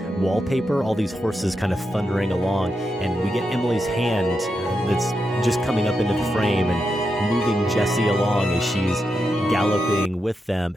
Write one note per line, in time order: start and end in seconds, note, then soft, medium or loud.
0.02 1.09 F#2 soft
0.02 0.59 G#3 medium
0.02 1.10 B4 soft
0.02 1.14 D#5 soft
0.32 0.74 B3 soft
0.58 1.39 F#3 soft
0.58 1.02 B4 soft
0.86 1.12 D#5 soft
1.11 1.65 F#2 soft
1.11 1.19 A#4 soft
1.11 1.45 F#5 soft
1.41 1.64 A#4 soft
1.41 1.64 C#5 soft
1.65 3.14 B1 soft
1.65 2.69 D#4 medium
1.65 1.73 G#4 medium
1.65 1.93 G#5 medium
1.80 2.00 F#4 soft
1.91 2.15 F#4 soft
1.91 2.05 G#4 soft
1.91 2.18 F#5 medium
2.05 2.26 F#4 soft
2.16 2.30 B4 medium
2.16 2.38 B4 soft
2.16 2.30 B5 medium
2.29 2.43 A#4 medium
2.29 2.51 D#5 soft
2.29 2.35 A#5 medium
2.41 2.68 G#4 medium
2.41 2.64 B4 soft
2.41 2.50 G#5 medium
2.56 2.76 F#4 soft
2.67 3.04 F#4 medium
2.67 3.19 G#4 medium
2.67 2.89 D#5 soft
2.67 3.08 F#5 medium
2.81 3.01 B4 soft
2.93 3.13 D#4 soft
3.05 3.18 F#4 soft
3.05 3.10 G#4 medium
3.05 3.16 G#5 medium
3.16 4.65 A#1 soft
3.16 3.69 F#4 medium
3.16 3.24 A#4 medium
3.16 3.43 A#5 medium
3.31 3.50 F#4 soft
3.41 3.51 F#4 medium
3.41 3.55 G#4 soft
3.41 3.64 F#5 medium
3.56 3.75 F#4 soft
3.65 4.18 E4 medium
3.65 4.05 A#4 medium
3.65 3.88 C#5 soft
3.65 4.03 A#5 medium
3.81 4.01 E5 soft
3.93 4.13 C#5 soft
4.04 4.26 F#4 soft
4.04 4.16 G#4 medium
4.04 4.16 G#5 medium
4.16 4.67 F#4 medium
4.16 4.32 A#4 medium
4.16 4.39 E5 soft
4.16 4.29 A#5 medium
4.30 4.42 B4 medium
4.30 4.51 C#5 soft
4.30 4.35 B5 medium
4.41 4.51 C#5 medium
4.41 4.67 C#6 medium
4.45 4.64 E4 soft
4.57 4.69 F#4 soft
4.66 5.17 G#4 medium
4.66 7.60 D#5 medium
4.66 4.93 G#5 medium
4.70 6.14 B1 medium
4.82 5.01 F#4 medium
4.91 5.06 G#4 soft
4.91 5.17 F#5 medium
5.06 5.26 F#4 medium
5.16 5.65 F#4 medium
5.16 5.39 B4 medium
5.16 5.30 B5 medium
5.31 5.51 D#5 medium
5.31 5.43 A#5 medium
5.42 5.63 B4 medium
5.42 5.66 G#5 medium
5.58 5.77 F#4 medium
5.66 6.18 D#4 medium
5.66 5.89 D#5 medium
5.66 6.04 F#5 medium
5.81 6.00 B4 medium
5.93 6.13 D#4 medium
6.05 6.17 F#4 medium
6.05 6.17 G#5 medium
6.17 7.61 D#2 medium
6.17 6.66 F#4 medium
6.17 6.25 A#5 medium
6.30 6.50 F#4 medium
6.42 6.55 G#4 medium
6.42 6.50 G#5 medium
6.56 6.75 F#4 medium
6.67 7.66 G#4 medium
6.67 6.87 B4 medium
6.67 7.06 B5 medium
6.80 6.99 D#5 medium
6.92 7.11 B4 medium
7.04 7.23 F#4 medium
7.04 7.18 A#5 medium
7.16 7.36 D#5 medium
7.16 7.32 B5 loud
7.28 7.47 B4 medium
7.28 7.40 C#6 medium
7.40 7.60 D#4 medium
7.40 7.49 D#6 loud
7.52 7.65 F#4 medium
7.65 9.08 B1 medium
7.65 7.90 F#4 medium
7.65 7.91 D#5 medium
7.65 8.14 B5 medium
7.78 7.97 F#4 medium
7.88 8.16 E4 medium
7.88 8.02 G#4 medium
7.88 8.15 C#5 medium
8.02 8.21 F#4 medium
8.13 9.61 D#4 medium
8.13 9.12 B4 medium
8.13 8.34 B4 medium
8.13 8.37 D#6 loud
8.27 8.46 D#5 medium
8.38 8.58 B4 medium
8.38 8.63 E6 medium
8.52 8.71 F#4 medium
8.61 8.83 D#5 medium
8.61 8.74 F#6 medium
8.75 8.96 B4 medium
8.75 8.80 E6 medium
8.87 9.08 D#4 medium
8.87 8.95 D#6 medium
9.02 9.13 F#4 medium
9.12 10.05 A#1 medium
9.12 9.61 D#5 medium
9.12 9.34 B5 medium
9.26 9.44 D#4 medium
9.35 9.49 E4 soft
9.35 9.61 C#6 medium
9.50 9.69 D#4 medium
9.59 10.05 G4 medium
9.59 9.80 G4 medium
9.59 10.05 C#5 medium
9.59 10.05 D#6 loud
9.73 9.92 C#5 medium
9.86 10.05 G4 medium
9.97 10.05 D#4 medium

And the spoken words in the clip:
wallpaper, all these horses kind of thundering along. And we get Emily's hand uh, that's just coming up into the frame and moving Jessie along as she's galloping with them.